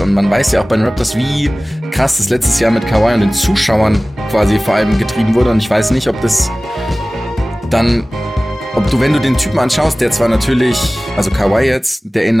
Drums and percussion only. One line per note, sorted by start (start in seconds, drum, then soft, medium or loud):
0.10 closed hi-hat soft
0.22 open hi-hat medium
0.22 high conga medium
0.34 closed hi-hat soft
0.34 high conga medium
0.47 kick loud
0.47 closed hi-hat medium
0.60 closed hi-hat soft
0.72 closed hi-hat medium
0.72 muted conga medium
0.85 closed hi-hat soft
0.97 kick medium
0.97 snare medium
0.97 high conga medium
1.10 closed hi-hat soft
1.21 closed hi-hat medium
1.33 closed hi-hat soft
1.45 kick loud
1.45 closed hi-hat medium
1.45 muted conga medium
1.45 low conga medium
1.58 closed hi-hat soft
1.69 closed hi-hat medium
1.84 closed hi-hat soft
1.96 kick loud
1.96 snare loud
1.96 high conga medium
2.20 open hi-hat medium
2.20 high conga medium
2.32 closed hi-hat soft
2.32 high conga medium
2.44 kick loud
2.44 crash loud
2.57 closed hi-hat soft
2.69 closed hi-hat medium
2.69 muted conga medium
2.82 closed hi-hat soft
2.94 kick loud
2.94 snare medium
2.94 high conga medium
3.07 closed hi-hat medium
3.18 closed hi-hat medium
3.18 muted conga soft
3.31 closed hi-hat medium
3.43 kick loud
3.43 closed hi-hat medium
3.43 muted conga medium
3.57 closed hi-hat soft
3.68 closed hi-hat medium
3.68 low conga medium
3.82 closed hi-hat medium
3.93 kick loud
3.93 snare loud
3.93 high conga medium
4.05 closed hi-hat medium
4.18 open hi-hat medium
4.18 high conga medium
4.30 closed hi-hat soft
4.43 kick loud
4.43 closed hi-hat medium
4.56 closed hi-hat soft
4.68 closed hi-hat medium
4.68 muted conga medium
4.80 closed hi-hat soft
4.92 kick loud
4.92 snare loud
4.92 high conga medium
5.05 closed hi-hat medium
5.16 closed hi-hat medium
5.16 muted conga soft
5.29 closed hi-hat soft
5.40 kick loud
5.40 closed hi-hat medium
5.40 muted conga medium
5.40 low conga loud
5.55 closed hi-hat soft
5.65 closed hi-hat medium
5.65 low conga medium
5.79 closed hi-hat medium
5.89 kick loud
5.89 snare loud
5.89 high conga medium
6.02 closed hi-hat medium
6.14 open hi-hat medium
6.14 high conga medium
6.27 closed hi-hat medium
6.40 kick loud
6.40 closed hi-hat medium
6.53 closed hi-hat soft
6.63 closed hi-hat medium
6.63 muted conga medium
6.78 closed hi-hat soft
6.88 kick loud
6.88 snare loud
6.88 high conga medium
7.02 closed hi-hat medium
7.13 closed hi-hat medium
7.13 muted conga soft
7.26 closed hi-hat soft
7.37 kick loud
7.37 closed hi-hat loud
7.37 muted conga medium
7.50 closed hi-hat soft
7.62 closed hi-hat medium
7.62 low conga medium
7.76 closed hi-hat medium
7.88 kick loud
7.88 snare loud
7.88 high conga medium
7.99 closed hi-hat medium
8.12 open hi-hat medium
8.12 high conga medium
8.24 closed hi-hat soft
8.37 kick loud
8.37 closed hi-hat medium
8.50 closed hi-hat soft
8.61 closed hi-hat medium
8.61 muted conga medium
8.74 closed hi-hat soft
8.84 kick loud
8.84 snare loud
8.84 high conga medium
8.99 closed hi-hat medium
9.11 closed hi-hat medium
9.22 closed hi-hat soft
9.34 kick loud
9.34 closed hi-hat loud
9.34 muted conga medium
9.34 low conga medium
9.48 closed hi-hat soft
9.59 closed hi-hat medium
9.59 low conga medium
9.72 closed hi-hat soft
9.85 kick loud
9.85 snare loud
9.85 high conga medium
9.96 closed hi-hat medium
10.09 open hi-hat medium
10.09 high conga medium
10.21 closed hi-hat medium
10.34 kick loud
10.34 closed hi-hat medium
10.46 closed hi-hat soft
10.58 closed hi-hat medium
10.58 muted conga medium
10.71 closed hi-hat soft
10.83 kick loud
10.83 snare loud
10.83 high conga medium
10.96 snare soft
10.96 closed hi-hat medium
11.08 closed hi-hat medium
11.20 closed hi-hat soft
11.31 kick loud
11.31 closed hi-hat medium
11.31 muted conga medium
11.45 closed hi-hat soft
11.55 closed hi-hat medium
11.55 low conga medium
11.69 closed hi-hat soft